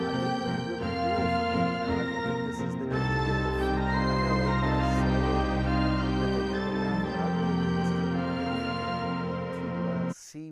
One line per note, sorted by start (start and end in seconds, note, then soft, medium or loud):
0.00 0.77 F2 medium
0.00 2.47 F3 medium
0.00 0.13 A#3 medium
0.00 2.51 A#3 medium
0.00 0.48 C4 medium
0.00 0.13 F4 medium
0.00 0.53 G4 loud
0.00 0.12 A#4 loud
0.00 0.55 G5 loud
0.00 0.81 G5 loud
0.00 0.81 G6 loud
0.12 0.20 F1 medium
0.12 0.21 F2 medium
0.12 0.43 A#3 medium
0.12 0.21 C4 medium
0.12 0.44 F4 medium
0.12 0.21 A#4 medium
0.12 0.47 C5 medium
0.46 0.54 F1 medium
0.46 0.55 F2 medium
0.46 0.55 C4 medium
0.46 0.78 C4 medium
0.46 0.78 F4 medium
0.46 0.55 A#4 medium
0.46 0.80 A#4 loud
0.79 0.89 F1 loud
0.79 0.89 F2 medium
0.79 2.89 F2 loud
0.79 0.90 C4 medium
0.79 1.90 F4 loud
0.79 2.76 A#4 loud
0.79 0.90 A#4 medium
0.79 1.86 F5 loud
0.79 1.86 F6 loud
1.16 1.25 F1 medium
1.16 1.24 F2 medium
1.16 1.49 A#3 medium
1.16 1.24 C4 medium
1.16 1.49 F4 medium
1.16 1.24 A#4 medium
1.52 1.61 F1 medium
1.52 1.61 F2 medium
1.52 1.85 C4 medium
1.52 1.61 C4 medium
1.52 1.85 F4 medium
1.52 1.61 A#4 medium
1.87 1.98 F1 medium
1.87 1.96 F2 loud
1.87 2.20 C4 medium
1.87 1.97 C4 medium
1.87 2.20 F4 medium
1.87 2.58 A#4 loud
1.87 1.97 A#4 medium
1.87 2.58 A#5 loud
1.87 2.59 A#5 loud
1.87 2.58 A#6 loud
2.24 2.33 F1 medium
2.24 2.32 F2 medium
2.24 2.55 A#3 medium
2.24 2.33 C4 medium
2.24 2.55 F4 medium
2.24 2.33 A#4 medium
2.58 2.67 F1 medium
2.58 2.67 F2 medium
2.58 2.89 C4 medium
2.58 2.67 C4 medium
2.58 2.89 F4 medium
2.58 2.67 A#4 medium
2.75 6.65 C3 medium
2.79 6.69 C4 medium
2.84 6.74 D#4 medium
2.88 4.93 C2 loud
2.88 6.78 C5 medium
2.88 3.56 A5 loud
2.92 7.02 C2 loud
2.92 7.03 C2 loud
2.92 7.03 D#4 medium
2.92 3.93 G4 loud
2.92 3.56 A4 loud
2.92 3.62 A4 loud
2.92 7.03 C5 medium
2.92 3.57 A5 loud
2.92 3.57 A6 loud
3.25 3.56 G3 medium
3.25 3.57 D#4 medium
3.59 3.91 C4 medium
3.59 3.91 D#4 medium
3.59 3.79 G4 medium
3.59 3.79 G4 loud
3.59 3.77 G5 medium
3.59 3.78 G5 loud
3.59 3.78 G6 loud
3.77 3.96 A#4 loud
3.77 3.95 A#4 loud
3.77 3.94 A#5 loud
3.77 3.95 A#5 loud
3.77 3.95 A#6 loud
3.94 4.26 C4 medium
3.94 4.26 D#4 medium
3.94 4.96 F4 loud
3.94 4.48 C5 loud
3.94 4.49 C5 loud
3.94 4.46 C6 loud
3.94 4.47 C6 loud
3.94 4.46 C7 loud
4.29 4.60 G3 medium
4.29 4.60 D#4 medium
4.44 4.65 A#4 loud
4.44 4.66 A#4 loud
4.44 4.62 A#5 loud
4.44 4.64 A#5 loud
4.44 4.63 A#6 loud
4.62 4.94 C4 medium
4.62 4.95 D#4 medium
4.62 4.83 A4 loud
4.62 4.80 A5 loud
4.62 4.82 A5 loud
4.62 4.80 A6 loud
4.80 4.97 F4 loud
4.80 4.98 F4 loud
4.80 4.97 F5 loud
4.80 4.98 F5 loud
4.80 4.98 F6 loud
4.96 7.02 C2 medium
4.96 6.02 D#4 loud
4.96 5.69 G4 loud
4.96 5.68 G4 loud
4.96 5.66 G5 loud
4.96 5.68 G5 loud
4.96 5.65 G6 loud
5.32 5.63 G3 medium
5.32 5.64 D#4 medium
5.66 5.98 C4 medium
5.66 5.99 D#4 medium
5.66 6.04 F4 loud
5.66 6.03 F4 loud
5.66 6.01 F5 medium
5.66 6.02 F5 loud
5.66 6.01 F6 loud
6.00 6.33 C4 medium
6.00 6.33 D#4 medium
6.00 6.55 G4 loud
6.00 7.06 G4 loud
6.00 6.56 G4 loud
6.00 6.53 G5 loud
6.00 6.55 G5 medium
6.00 6.53 G6 loud
6.37 6.68 G3 medium
6.37 6.69 D#4 medium
6.54 6.70 A4 medium
6.54 6.71 A4 medium
6.54 6.68 A5 loud
6.54 6.71 A5 loud
6.54 6.70 A6 loud
6.70 7.03 C4 medium
6.70 7.03 D#4 medium
6.70 7.06 A4 loud
6.70 7.09 A4 loud
6.70 7.05 A5 loud
6.70 7.06 A5 loud
6.70 7.06 A6 loud
6.88 10.14 F3 medium
6.93 10.14 A#3 medium
6.97 10.14 F4 medium
7.02 9.21 F2 medium
7.02 8.16 G4 medium
7.02 7.41 A#4 medium
7.02 10.14 C5 medium
7.02 8.14 G5 medium
7.06 10.14 F1 medium
7.06 10.14 F2 loud
7.06 10.14 C4 medium
7.06 8.17 G4 medium
7.06 10.14 A#4 medium
7.06 8.15 G5 medium
7.06 8.15 G6 loud
7.41 7.74 A#3 medium
7.41 7.74 F4 medium
7.41 7.78 A#4 medium
7.77 8.10 C4 medium
7.77 8.11 F4 medium
7.77 8.15 A#4 medium
8.13 8.47 C4 soft
8.13 8.47 F4 medium
8.13 9.07 F4 medium
8.13 9.28 F4 medium
8.13 8.50 C5 medium
8.13 9.25 F5 medium
8.13 9.26 F5 medium
8.13 9.26 F6 loud
8.51 8.84 A#3 soft
8.51 8.84 F4 soft
8.51 8.89 A#4 medium
8.87 9.22 C4 soft
8.87 9.22 F4 medium
8.87 9.27 A#4 medium
9.24 10.14 F2 medium
9.24 10.14 C4 medium
9.24 10.14 C5 medium
9.24 10.14 C6 medium
9.29 10.14 C5 medium
9.63 9.98 A#3 soft
9.63 9.98 F4 soft
10.01 10.14 C4 soft
10.01 10.14 F4 soft